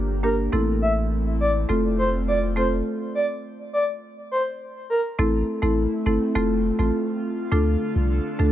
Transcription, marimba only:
0.00 0.17 A#3 medium
0.00 0.17 D4 medium
0.00 0.17 G4 medium
0.00 0.17 A#4 medium
0.23 0.36 A#3 medium
0.23 0.36 D4 medium
0.23 0.36 G4 medium
0.23 0.36 A#4 medium
0.52 1.06 A3 medium
0.52 1.06 C4 medium
0.52 1.06 E4 medium
0.52 1.07 A4 loud
1.69 2.49 A3 medium
1.69 2.50 C4 medium
1.69 2.50 F4 medium
1.69 2.50 A4 loud
2.56 2.69 A3 medium
2.56 2.69 C4 medium
2.56 2.69 F4 medium
2.56 2.69 A4 medium
5.19 5.59 A3 medium
5.19 5.59 C4 medium
5.19 5.59 E4 medium
5.19 5.59 A4 loud
5.62 5.75 A3 medium
5.62 5.75 C4 medium
5.62 5.75 E4 medium
5.62 5.75 A4 medium
6.06 6.18 A3 medium
6.06 6.18 C4 medium
6.06 6.19 E4 medium
6.06 6.19 A4 medium
6.35 6.75 A3 loud
6.35 6.76 C4 medium
6.35 6.76 F4 medium
6.35 6.76 A4 loud
6.79 6.91 A3 medium
6.79 6.91 C4 medium
6.79 6.91 F4 medium
6.79 6.92 A4 medium
7.52 8.05 A3 medium
7.52 8.05 D4 medium
7.52 8.06 F4 medium
7.52 8.06 A4 loud
8.39 8.51 A3 medium
8.39 8.51 D4 medium
8.39 8.51 F4 medium
8.39 8.51 A4 medium

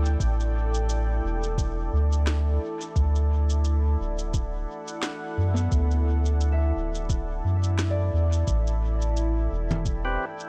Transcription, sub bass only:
0.00 0.17 D2 loud
0.20 1.21 A1 loud
1.24 1.90 E1 loud
1.93 2.59 D2 loud
2.96 3.97 D2 loud
4.00 4.66 D1 loud
5.37 5.68 F#2 loud
5.72 6.72 D2 loud
6.76 7.42 D1 loud
7.44 8.10 F#2 medium
8.13 8.44 E2 medium
8.48 9.48 A1 loud
9.51 10.17 E1 loud

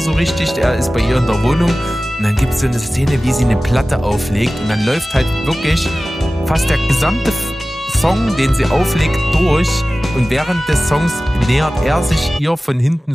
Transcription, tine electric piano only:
0.00 0.41 G3 medium
0.00 0.41 B3 medium
0.00 0.41 C#4 medium
0.00 0.41 E4 medium
0.48 0.61 G3 medium
0.48 0.62 B3 medium
0.48 0.62 C#4 medium
0.48 0.62 E4 loud
0.63 1.94 G3 medium
0.63 1.94 B3 medium
0.63 1.94 C#4 medium
0.63 1.94 E4 medium
2.37 3.20 G#3 medium
2.37 3.20 B3 medium
2.37 3.20 D4 medium
2.37 3.20 F#4 medium
3.26 3.41 G#3 medium
3.26 3.41 B3 medium
3.26 3.41 D4 medium
3.26 3.41 G#4 loud
3.42 4.73 G#3 medium
3.42 4.73 B3 medium
3.42 4.73 D4 medium
3.42 4.73 F#4 medium
5.16 5.99 G3 medium
5.16 5.99 B3 medium
5.16 5.99 C#4 medium
5.16 5.99 E4 medium
6.05 6.19 G3 medium
6.05 6.20 B3 medium
6.05 6.20 C#4 medium
6.05 6.20 E4 medium
6.21 7.52 G3 medium
6.21 7.52 B3 medium
6.21 7.52 C#4 medium
6.21 7.52 E4 medium
7.95 8.77 G3 medium
7.95 8.77 B3 medium
7.95 8.77 C#4 medium
7.95 8.77 E4 medium
8.83 8.98 G3 medium
8.83 8.98 B3 medium
8.83 8.98 C#4 medium
8.83 8.98 G4 medium
8.99 10.29 G3 medium
8.99 10.30 B3 medium
8.99 10.30 C#4 medium
8.99 10.30 E4 medium
10.73 11.55 G#3 medium
10.73 11.55 B3 medium
10.73 11.55 D4 medium
10.73 11.55 F#4 medium
11.62 11.75 G#3 medium
11.62 11.76 B3 medium
11.62 11.76 D4 medium
11.62 11.76 G#4 medium
11.76 12.40 G#3 medium
11.76 12.40 B3 medium
11.76 12.40 D4 medium
11.76 12.40 F#4 medium

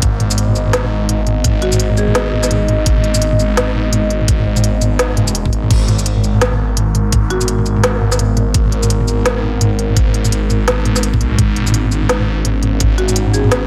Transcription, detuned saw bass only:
0.02 0.55 G#1 medium
0.56 1.08 G#1 loud
1.09 1.61 G#1 medium
1.62 2.32 G#1 loud
2.33 2.85 G#1 loud
2.87 3.39 G#1 medium
3.39 3.92 G#1 loud
3.93 4.45 G#1 loud
4.46 5.51 G#1 loud
5.53 5.69 G#1 loud
5.71 6.23 G#1 loud
6.24 6.76 G#1 loud
6.77 7.29 G#1 loud
7.30 8.00 G#1 loud
8.01 8.53 G#1 loud
8.55 9.07 G#1 loud
9.08 9.60 G#1 loud
9.61 10.13 G#1 loud
10.14 11.20 G#1 medium
11.21 11.37 B1 loud
11.39 11.91 G#1 medium
11.92 12.44 G#1 loud
12.45 12.97 G#1 medium
12.98 13.66 G#1 medium

